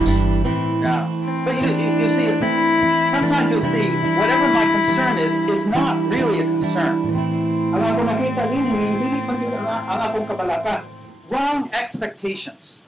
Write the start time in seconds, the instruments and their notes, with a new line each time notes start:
0.06 upright bass G1, steel-string acoustic guitar E3 G3 D4 E4, tambourine
0.44 steel-string acoustic guitar A2 E3 A3 C4 E4
0.83 steel-string acoustic guitar E3 A3 C4 E4
1.24 cello C4
1.61 steel-string acoustic guitar E3 A3 C4 E4, cello D4
2.40 steel-string acoustic guitar E3 A3 C4 E4, cello E4
2.80 steel-string acoustic guitar E3 A3 C4 E4
3.21 steel-string acoustic guitar E3 A3 C4 E4, cello D4
3.63 steel-string acoustic guitar C3 E3 G3 D4 E4, cello E4
4.03 steel-string acoustic guitar E3 G3 D4 E4
4.87 steel-string acoustic guitar E3 G3 D4 E4
5.74 steel-string acoustic guitar E3 G3 D4 E4
6.18 steel-string acoustic guitar E3 G3 D4 E4
6.62 steel-string acoustic guitar E3 G3 D4 E4
7.04 steel-string acoustic guitar A2
7.08 steel-string acoustic guitar E3 A3, cello C4
7.15 steel-string acoustic guitar C4 E4